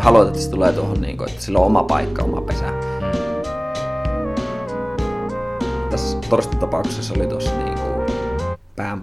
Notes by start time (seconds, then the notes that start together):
0.02 C#2 F3 C#4 D#4 A#4, kick, closed hi-hat
0.34 shaker
0.65 G#1, snare, closed hi-hat
0.96 C2, kick, shaker
1.27 A#1, closed hi-hat
1.57 B3 F4 G4 G#4, kick, shaker
1.89 G1, snare, closed hi-hat
2.19 F3 D4 D#4 A#4, kick, shaker
2.46 F3 A4
2.51 C2 G3 A#4, kick, closed hi-hat
2.82 shaker
3.02 A#3 D5
3.13 D#2 F3 D4 D#4 A#4, snare, closed hi-hat
3.44 D2 C4 D#5, closed hi-hat, shaker
3.75 C2, closed hi-hat
4.05 A3 C#4 D#4 B4, kick, shaker
4.25 A3 C#5
4.37 B1, snare, closed hi-hat
4.67 G#3 C4 D4 B4, shaker
4.98 A#1 F3 G#3 C4 D4 G#4 A#4, kick, closed hi-hat
5.29 G#3 C5, shaker
5.60 C2 F3 A#4, snare, closed hi-hat
5.90 D#3 G#3 C4 D4 G4 A#4, shaker
6.22 A#1 F3 G#4, closed hi-hat
6.52 kick, shaker
6.84 A1, snare, closed hi-hat
7.14 A#3 D4 G4 C5, kick, shaker
7.46 C2 D#3 G4, kick, closed hi-hat
7.76 A#3 D4 G4 C5, closed hi-hat, shaker
7.96 G3 A#4
8.08 A#1, snare, closed hi-hat
8.38 F2 G#3 C5, closed hi-hat, shaker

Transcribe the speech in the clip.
haluat, että se tulee tuohon, niin kuin, että sillä on oma paikka, oma pesä. Mm. Tässä torstain tapauksessa oli tuossa niin kuin pään